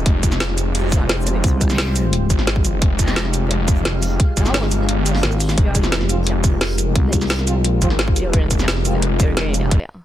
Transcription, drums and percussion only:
0.06 kick, closed hi-hat
0.23 kick, closed hi-hat, shaker
0.32 snare, shaker
0.40 snare, closed hi-hat
0.49 snare
0.58 closed hi-hat, shaker
0.75 closed hi-hat
0.92 kick, closed hi-hat, shaker
1.09 snare, closed hi-hat
1.27 closed hi-hat, shaker
1.44 kick, closed hi-hat
1.61 kick, closed hi-hat, shaker
1.70 snare, shaker
1.78 snare, closed hi-hat
1.87 snare
1.96 closed hi-hat, shaker
2.13 closed hi-hat
2.30 kick, closed hi-hat, shaker
2.39 snare
2.47 snare, closed hi-hat
2.56 kick
2.65 closed hi-hat, shaker
2.82 kick, closed hi-hat
2.99 kick, closed hi-hat, shaker
3.08 snare, shaker
3.16 snare, closed hi-hat
3.25 snare
3.34 closed hi-hat, shaker
3.51 closed hi-hat
3.68 kick, closed hi-hat, shaker
3.85 snare, closed hi-hat
4.02 closed hi-hat, shaker
4.20 kick, closed hi-hat
4.37 kick, closed hi-hat, shaker
4.46 snare, shaker
4.54 snare, closed hi-hat
4.63 snare
4.71 closed hi-hat, shaker
4.89 closed hi-hat
5.06 closed hi-hat, shaker
5.15 snare
5.23 snare, closed hi-hat
5.32 shaker
5.40 closed hi-hat, shaker
5.49 snare, shaker
5.58 kick, closed hi-hat
5.75 kick, closed hi-hat, shaker
5.84 snare, shaker
5.92 snare, closed hi-hat
6.01 snare
6.09 closed hi-hat, shaker
6.27 closed hi-hat
6.44 kick, closed hi-hat, shaker
6.61 snare, closed hi-hat
6.78 closed hi-hat, shaker
6.96 kick, closed hi-hat
7.13 kick, closed hi-hat, shaker
7.21 snare, shaker
7.30 snare, closed hi-hat
7.39 snare
7.47 closed hi-hat, shaker
7.64 closed hi-hat
7.82 kick, closed hi-hat, shaker
7.90 snare
7.99 snare, closed hi-hat
8.08 kick
8.16 closed hi-hat, shaker
8.33 kick, closed hi-hat
8.51 kick, closed hi-hat, shaker
8.59 snare, shaker
8.68 snare, closed hi-hat
8.77 snare
8.85 closed hi-hat, shaker
9.02 closed hi-hat
9.20 kick, closed hi-hat, shaker
9.37 snare, closed hi-hat
9.54 closed hi-hat, shaker
9.71 kick, closed hi-hat

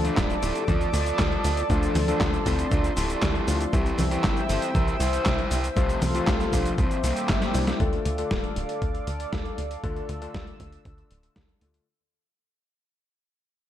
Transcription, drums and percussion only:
0.05 closed hi-hat, cabasa
0.17 kick, snare, clap, closed hi-hat, cabasa
0.30 closed hi-hat, cabasa
0.43 open hi-hat, cabasa
0.55 closed hi-hat, cabasa
0.68 kick, closed hi-hat, high conga, cabasa
0.81 closed hi-hat, cabasa
0.94 open hi-hat, cabasa
1.06 closed hi-hat, cabasa
1.19 kick, snare, clap, closed hi-hat, cabasa
1.32 closed hi-hat
1.44 open hi-hat, cabasa
1.57 closed hi-hat, cabasa
1.70 kick, closed hi-hat, cabasa
1.83 closed hi-hat, cabasa
1.95 open hi-hat, high conga, cabasa
2.08 closed hi-hat, cabasa
2.21 kick, snare, clap, closed hi-hat, cabasa
2.33 closed hi-hat, cabasa
2.46 kick, open hi-hat, cabasa
2.59 closed hi-hat, cabasa
2.71 kick, closed hi-hat, cabasa
2.84 closed hi-hat, cabasa
2.97 open hi-hat, cabasa
3.10 closed hi-hat, cabasa
3.22 kick, snare, clap, closed hi-hat, cabasa
3.35 closed hi-hat
3.48 open hi-hat, cabasa
3.61 closed hi-hat, cabasa
3.73 kick, closed hi-hat, cabasa
3.86 closed hi-hat, cabasa
3.99 open hi-hat, high conga, cabasa
4.11 closed hi-hat, cabasa
4.24 kick, snare, clap, closed hi-hat, cabasa
4.37 closed hi-hat, cabasa
4.49 open hi-hat, cabasa
4.62 closed hi-hat, cabasa
4.75 kick, closed hi-hat, high conga, cabasa
4.88 closed hi-hat, cabasa
5.00 open hi-hat, cabasa
5.13 closed hi-hat, cabasa
5.26 kick, snare, clap, closed hi-hat, cabasa
5.39 closed hi-hat
5.51 open hi-hat, cabasa
5.64 closed hi-hat, cabasa
5.77 kick, closed hi-hat, cabasa
5.89 closed hi-hat, cabasa
6.02 open hi-hat, high conga, cabasa
6.15 closed hi-hat, cabasa
6.27 kick, snare, clap, closed hi-hat, cabasa
6.40 snare, closed hi-hat, cabasa
6.53 kick, open hi-hat, cabasa
6.66 closed hi-hat, cabasa
6.78 kick, closed hi-hat, cabasa
6.91 closed hi-hat, cabasa
7.04 open hi-hat, cabasa
7.16 closed hi-hat, cabasa
7.29 kick, snare, clap, closed hi-hat, cabasa
7.42 snare, closed hi-hat, cabasa
7.54 open hi-hat, cabasa
7.67 snare, closed hi-hat, cabasa
7.80 kick, closed hi-hat
7.93 closed hi-hat
8.05 closed hi-hat
8.18 closed hi-hat
8.31 kick, snare, closed hi-hat
8.44 closed hi-hat
8.56 closed hi-hat
8.69 closed hi-hat
8.82 kick, closed hi-hat
8.95 closed hi-hat
9.07 closed hi-hat
9.20 closed hi-hat
9.33 kick, snare, closed hi-hat
9.45 closed hi-hat
9.58 closed hi-hat
9.71 closed hi-hat
9.84 kick, closed hi-hat
9.96 closed hi-hat
10.09 closed hi-hat
10.22 closed hi-hat
10.34 kick, snare, closed hi-hat
10.47 closed hi-hat
10.60 kick, closed hi-hat
10.72 closed hi-hat
10.85 kick, closed hi-hat
10.98 closed hi-hat
11.11 closed hi-hat
11.23 closed hi-hat
11.36 kick, snare, closed hi-hat
11.49 closed hi-hat
11.61 closed hi-hat
11.74 closed hi-hat

